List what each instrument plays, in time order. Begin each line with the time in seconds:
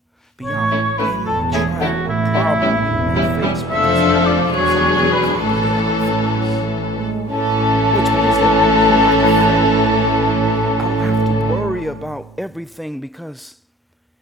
0.43 double bass section A1, cello section A2, oboe C#5, flute C#6
0.71 french horn section E3 C#4, viola section A3, violin section C#4 E4
0.98 french horn section E3 C#4, viola section A3, violin section C#4 E4, oboe B4, flute B5
1.26 double bass section E1, cello section E2, oboe A4, flute A5
1.52 french horn section E3 C#4, viola section A3, violin section C#4 E4, oboe G#4, flute G#5
1.80 french horn section E3 C#4, viola section A3, violin section C#4 E4, oboe F#4, flute F#5
2.07 double bass section A1, cello section A2, oboe E4, flute E5
2.34 french horn section G3 C#4, viola section G3, violin section C#4 E4
2.61 french horn section G3 C#4, viola section G3, violin section C#4 E4
2.89 double bass section E1, cello section E2
3.15 viola section G3, french horn section G3 C#4, violin section C#4 E4
3.42 viola section G3, french horn section G3 C#4, violin section C#4 E4
3.71 double bass section F1, cello section F2, viola section F3, violin section D4 A4, oboe E5, flute E6
3.98 french horn section F3 D4
4.26 french horn section F3 D4, oboe D5, flute D6
4.54 double bass section E1, cello section E2, viola section F#3, violin section D4 G#4, oboe C#5, flute C#6
4.84 french horn section F#3 D4
5.12 french horn section F#3 D4, oboe B4, flute B5
5.42 double bass section A1, cello section A2, viola section E3, violin section C#4 A4, oboe A4, flute A5
5.72 french horn section E3 C#4
6.02 french horn section E3 C#4
6.34 french horn section F#3
6.63 french horn section E3
6.96 french horn section G#3
7.28 double bass section A1, cello section A2, french horn section E3 C#4, viola section E3, violin section C#4 A4, oboe A4, flute A5